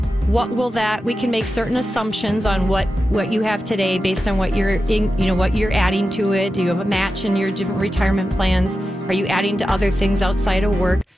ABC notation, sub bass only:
X:1
M:4/4
L:1/16
Q:1/4=87
K:Fm
V:1 name="Sub bass" clef=bass
F,,, C,, z12 F,,,2 | E,,, B,,, z6 E,,,6- E,,, B,,, | E,,, B,,, z12 B,,, z | F,,, C,, z6 F,,,6- F,,, C,, |]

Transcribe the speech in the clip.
What will that we can make certain assumptions on what what you have today based on what you're in, you know, what you're adding to it. Do you have a match in your different retirement plans? Are you adding to other things outside of work?